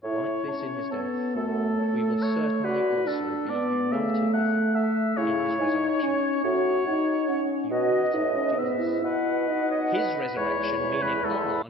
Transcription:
<<
  \new Staff \with { instrumentName = "Flute" } { \time 3/4 \key a \major \tempo 4 = 140 r4 a''4 a''4 | r4 a''4 a''4 | r4 a''4 a''4 | r4 a''4 a''4 |
\key e \major r4 gis''4 gis''4 | r4 fis''4 fis''4 | dis''4 dis''4 e''4 | fis''4 fis''4. r8 |
b''8 b''8 b''8 b''8 b''8 b''8 | }
  \new Staff \with { instrumentName = "Clarinet" } { \time 3/4 \key a \major r4 cis''4 cis''4 | r4 cis''4 cis''4 | r4 d''4 d''4 | r4 e''4 e''4 |
\key e \major r4 cis''4 cis''4 | r4 cis''4 cis''4 | b'4 b'4 b'4 | b'4 dis''8 cis''8 b'8 dis''8 |
e'8 e'8 e'8 e'8 e'8 e'8 | }
  \new Staff \with { instrumentName = "Oboe" } { \time 3/4 \key a \major cis''2 a'4 | a'2 cis''4 | b'4 a'4 d''4 | e''4 fis''4 e''4 |
\key e \major cis''2. | cis''2~ cis''8 r8 | dis''2 e''4 | b'4. dis''8 b'4 |
cis''4. b'8 a'4 | }
  \new Staff \with { instrumentName = "French horn" } { \time 3/4 \key a \major e'4 cis'4 b4 | a2. | fis'4 d'4 b4 | a2. |
\key e \major e'4 dis'4 cis'4 | fis'4 dis'4 cis'4 | fis'4 dis'8 cis'8 b8 e'8 | e'4 dis'4. r8 |
gis8 gis8 gis8 gis8 gis8 gis8 | }
  \new Staff \with { instrumentName = "Bassoon" } { \clef bass \time 3/4 \key a \major a,4 r2 | fis,4 r2 | d4 r2 | cis4 r2 |
\key e \major cis4 r2 | a,4 r2 | b,4 a,4 gis,4 | b,2~ b,8 r8 |
e,4 e,4 e,4 | }
>>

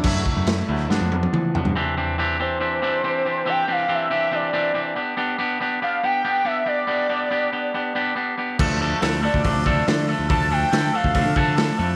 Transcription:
<<
  \new Staff \with { instrumentName = "Analog synth lead" } { \time 4/4 \key g \major \tempo 4 = 140 r1 | \key c \major r4. c''2~ c''8 | g''8 f''8 e''8 e''8 d''4. r8 | r4. f''8 g''4 e''8 d''8~ |
d''2.~ d''8 r8 | r4. d''2 r8 | a''8 g''4 f''4 a''4 r8 | }
  \new Staff \with { instrumentName = "Clean electric guitar" } { \time 4/4 \key g \major <fis a e'>4. <fis a e'>8 <f b d'>4. <f b d'>8 | \key c \major <e c' d' g'>8 <e c' d' g'>8 <e c' d' g'>8 <e c' d' g'>8 <e c' d' g'>8 <e c' d' g'>8 <e c' d' g'>8 <e c' d' g'>8 | <e c' d' g'>8 <e c' d' g'>8 <e c' d' g'>8 <e c' d' g'>8 <e c' d' g'>8 <e c' d' g'>8 <e c' d' g'>8 <b d' g'>8 | <b d' g'>8 <b d' g'>8 <b d' g'>8 <b d' g'>8 <b d' g'>8 <b d' g'>8 <b d' g'>8 <b d' g'>8 |
<b d' g'>8 <b d' g'>8 <b d' g'>8 <b d' g'>8 <b d' g'>8 <b d' g'>8 <b d' g'>8 <b d' g'>8 | <f a d' a'>8 <f a d' a'>8 <f a d' a'>8 <f a d' a'>8 <f a d' a'>8 <f a d' a'>8 <f a d' a'>8 <f a d' a'>8 | <f a d' a'>8 <f a d' a'>8 <f a d' a'>8 <f a d' a'>8 <f a d' a'>8 <f a d' a'>8 <f a d' a'>8 <f a d' a'>8 | }
  \new Staff \with { instrumentName = "Picked electric bass" } { \clef bass \time 4/4 \key g \major fis,8 r16 fis,8. d,8 g,16 f,8. e8. g,16 | \key c \major r1 | r1 | r1 |
r1 | d,4 d,8. d,16 a,,16 d,8. d8. d,16 | d,4 d8 r16 d,16 d,16 d16 d4 f,8 | }
  \new DrumStaff \with { instrumentName = "Drums" } \drummode { \time 4/4 <cymc bd>8 bd8 <cymc sn>4 sn8 tommh16 tommh16 toml8 tomfh16 tomfh16 | r4 r4 r4 r4 | r4 r4 r4 r4 | r4 r4 r4 r4 |
r4 r4 r4 r4 | <cymc bd>4 <hho sn>8. bd16 <hho bd>8 bd8 <hho sn>4 | <hho bd>4 <hho sn>8. bd16 <hho bd>8 bd8 <hho sn>4 | }
>>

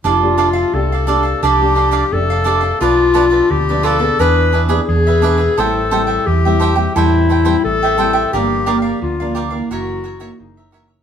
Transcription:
<<
  \new Staff \with { instrumentName = "Cavaquinho" } { \time 4/4 \key f \major \tempo 4 = 87 <d' a' d'' f''>8 <d' a' d'' f''>16 <a' d'' f''>8 <a' d'' f''>16 <d' a' d'' f''>16 <a' d'' f''>16 <d' a' d'' f''>8 <d' a' d'' f''>16 <d' a' d'' f''>16 r16 <a' d'' f''>16 <d' a' d'' f''>16 <a' d'' f''>16 | <f' a' b' d''>8 <f' a' b' d''>16 <a' b' d''>8 <a' b' d''>16 <f' a' b' d''>16 <a' b' d''>16 <d' gis' b' e''>8 <d' gis' b' e''>16 <d' gis' b' e''>16 r16 <gis' b' e''>16 <d' gis' b' e''>16 <gis' b' e''>16 | <a' c'' e'' g''>8 <a' c'' e'' g''>16 <c'' e'' g''>8 <c'' e'' g''>16 <a' c'' e'' g''>16 <c'' e'' g''>16 <a' c'' e'' g''>8 <a' c'' e'' g''>16 <a' c'' e'' g''>16 r16 <c'' e'' g''>16 <a' c'' e'' g''>16 <c'' e'' g''>16 | <g' bes' d'' f''>8 <g' bes' d'' f''>16 <bes' d'' f''>8 <bes' d'' f''>16 <g' bes' d'' f''>16 <bes' d'' f''>16 <ges' bes' des'' e''>8 <ges' bes' des'' e''>16 <ges' bes' des'' e''>16 r16 <bes' des'' e''>16 <ges' bes' des'' e''>16 <bes' des'' e''>16 | }
  \new Staff \with { instrumentName = "Clarinet" } { \time 4/4 \key f \major f'4 a'4 g'4 a'4 | f'4 g'8 a'8 b'8 r8 gis'4 | a'4 g'4 e'4 a'4 | g'4 f'8 r8 ges'4 ees'4 | }
  \new Staff \with { instrumentName = "Nylon-string guitar" } { \time 4/4 \key f \major << { <a d' g'>16 <a d' g'>8. <a d' g'>8 <a d' g'>8. <a d' g'>8. <a d' g'>16 r16 <a d' g'>16 r16 | <f a d'>16 r16 <f a d'>8. <f a d'>8 <b d' aes'>4 <b d' gis'>8. <b d' gis'>16 r16 | <g c' e'>16 r16 <g c' e'>8 r16 <g c' e'>8 <g c' e'>16 <g c' e'>8. <g c' e'>8. <g c' e'>16 r16 | <f bes d'>8 <f bes d'>8. <f bes d'>8 <e bes>4 <e bes ees'>8. <e bes ees'>8 | } \\ { f4 c4 f4 c4 | b,4 b,4 e4 b,4 | a,4 e4 a,4 e4 | g,4 d4 ges,4 des4 | } >> }
  \new Staff \with { instrumentName = "Fingered electric bass" } { \clef bass \time 4/4 \key f \major f,,4 c,4 c,4 f,,4 | b,,4 d,4 e,4 e,4 | a,,4 e,4 e,4 a,,4 | g,,4 d,4 ges,,4 ges,,4 | }
>>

